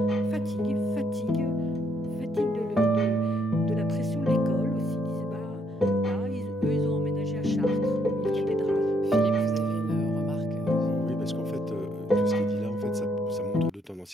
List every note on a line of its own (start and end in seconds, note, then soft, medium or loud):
0.00 2.74 G#2 medium
0.00 2.00 B4 medium
0.59 1.72 G#3 soft
1.28 2.73 E3 soft
1.28 2.73 B3 soft
1.28 2.74 E4 soft
2.37 2.77 G#4 medium
2.76 5.77 A2 soft
2.76 4.26 D5 medium
3.52 4.26 E3 soft
4.26 5.78 E3 soft
4.26 5.77 A3 soft
4.26 5.78 C4 soft
4.26 5.81 C5 medium
5.81 9.08 G2 soft
5.81 6.63 B4 medium
6.62 7.92 D3 soft
6.62 7.64 A4 medium
7.44 9.08 G3 soft
7.44 9.08 A3 soft
7.44 9.08 D4 soft
7.63 7.84 B4 medium
7.82 8.04 C5 medium
8.05 8.25 B4 medium
8.25 8.46 G4 medium
8.47 8.70 A4 medium
8.68 9.12 G4 medium
9.12 12.06 A2 soft
9.12 10.64 D5 medium
9.89 10.65 E3 soft
10.67 12.07 E3 soft
10.67 12.07 A3 soft
10.67 12.08 C4 soft
10.67 12.11 C5 medium
12.10 13.70 G#2 medium
12.10 13.70 B4 medium
12.82 13.70 G#3 soft
13.54 13.70 E3 soft
13.54 13.70 B3 soft
13.54 13.70 E4 soft